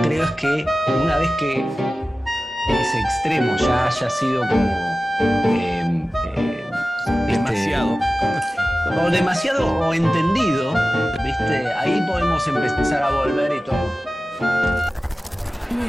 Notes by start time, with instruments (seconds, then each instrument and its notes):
Already playing: string section A#3 C4 F4
0.19 bandoneon D#5
0.44 bandoneon F5
0.67 bandoneon D#5
0.86 nylon-string guitar C3 D#3 G3 C4 G4, string section C4 D#4 G4
1.54 nylon-string guitar C3 D#3 G3 C4 G4, string section C4 D#4 G4
1.77 nylon-string guitar C3 D#3 G3 C4 G4, string section C4 D#4 G4
2.26 bandoneon A#5
2.67 nylon-string guitar D3 A3 C4 F#4, string section C4 D4 F#4
2.72 bandoneon A5
3.04 bandoneon G5
3.36 nylon-string guitar D3 A3 C4 F#4, string section C4 D4 F#4
3.40 bandoneon F#5
3.58 nylon-string guitar D3 A3 C4 F#4, string section C4 D4 F#4
3.63 bandoneon D5
3.96 bandoneon D#5
4.07 bandoneon D5
4.41 bandoneon F#5
4.49 nylon-string guitar G2 D3 G3 A#3 D4 A4, string section A#3 G4 A4, bandoneon G5
5.18 nylon-string guitar G2 D3 G3 A#3 D4 A4, string section A#3 G4 A4
5.42 nylon-string guitar G2 D3 G3 A#3 D4 A4, string section A#3 G4 A4
6.14 bandoneon D#5
6.36 nylon-string guitar G2 D3 G3 A#3 D4 G4, bandoneon D5
6.72 bandoneon F5
7.06 nylon-string guitar G2 D3 G3 A#3 D4 G4, bandoneon G5
7.29 nylon-string guitar G2 D3 G3 A#3 D4 G4
7.54 bandoneon A5
7.76 nylon-string guitar G2 D3 G3 A#3 D4 G4
8.01 bandoneon G5
8.21 nylon-string guitar G2 C3 G3 C4 D#4 G4
8.57 bandoneon F5
8.89 nylon-string guitar G2 C3 G3 C4 D#4 G4, bandoneon G5
9.11 nylon-string guitar G2 C3 G3 C4 D#4 G4
9.36 bandoneon D#5
9.57 nylon-string guitar G2 C3 G3 C4 D#4 G4, bandoneon C5
9.80 bandoneon D5
10.02 nylon-string guitar A2 D#3 A3 C4, bandoneon C5
10.39 bandoneon D#5
10.71 nylon-string guitar A2 D#3 A3 C4, bandoneon F5
10.93 nylon-string guitar A2 D#3 A3 C4
11.18 bandoneon G5
11.39 nylon-string guitar A2 D#3 A3 C4
11.65 bandoneon F#5
11.84 nylon-string guitar D3 A3 D4 F#4
12.21 bandoneon D5
12.54 nylon-string guitar D3 A3 D4 F#4, bandoneon F#5
12.77 nylon-string guitar D3 A3 D4 F#4
13.03 bandoneon D5
13.24 nylon-string guitar D3 A3 D4 F#4, bandoneon C5
13.49 bandoneon D5
13.70 nylon-string guitar F2 C3 F3 A3 C4 F4, bandoneon C5
14.06 bandoneon D#5
14.39 nylon-string guitar F2 C3 F3 A3 C4 F4, bandoneon F5
14.62 nylon-string guitar F2 C3 F3 A3 C4 F4